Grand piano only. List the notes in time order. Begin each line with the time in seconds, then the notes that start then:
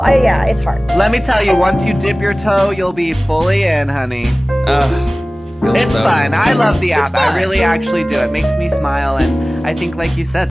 0.06 C#3 G#3 A#3 F4 G#4 C#5
0.89 F5
1.48 C#5 G5
1.72 C3 C#3 G3 F4
4.49 C5
4.67 G#4
4.90 F4
5.62 C3 G#3 A#3 G4
6.45 D3 G#3 C4 F4
7.58 A#4
7.86 C5
8.13 D5
8.43 D#5
8.72 C#5
9.19 D#3 B3 C#4 F4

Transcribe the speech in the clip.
I, yeah, it's hard. Let me tell you, once you dip your toe, you'll be fully in, honey. Ugh, It's so fun. good. I love the app. I really actually do. It makes me smile. And I think, like you said,